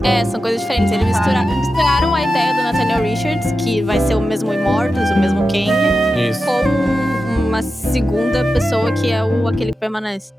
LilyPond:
<<
  \new Staff \with { instrumentName = "Flute" } { \time 4/4 \key c \major \tempo 4 = 123 r4 eis''4 a''4 bes''8 b''8~ | b''8 a''4 a''8 f''4. r8 | r4 d''4 g''4 r8 ees''8~ | ees''8 d''8 d''8 c''2 r8 |
r8 d''4 e''8 c''4. r8 | }
  \new Staff \with { instrumentName = "Grand piano" } { \time 4/4 \key c \major <g' bis' cis'' eis''>1 | <a' c'' e'''>1 | <g' b' d'' e''>2. <g' bes' cis'' e''>4 | <fis' a' c'' ees''>1 |
r1 | }
  \new Staff \with { instrumentName = "Nylon-string guitar" } { \time 4/4 \key c \major << { <g cis' eis'>4. <g cis' eis'>4 <g cis' eis'>4. | <f c' e'>4 r8 <f c'>4. <f c' e'>8 r8 | <e b d'>4. <e b d'>4 <g bes des'>4 <fis c'>8~ | <fis c'>4. <fis c' ees'>4. <fis c' ees'>8 r8 |
<e b d'>2 <e d'>8 r8 <e b d'>8 r8 | } \\ { a,2 a,2 | d2 a,2 | c2 g,4 r4 | d2 a,2 |
c2 g,2 | } >> }
  \new Staff \with { instrumentName = "Upright bass" } { \clef bass \time 4/4 \key c \major a,,8 r4 eis,16 r16 eis,4 bis,,4 | d,8 r4 a,,16 r16 a,,4 a,,4 | c,8 r4 g,8 e,4 a,,4 | d,8 r4 a,,16 r16 a,,4 d,4 |
c,8 r8 c,8 g,2 c,8 | }
>>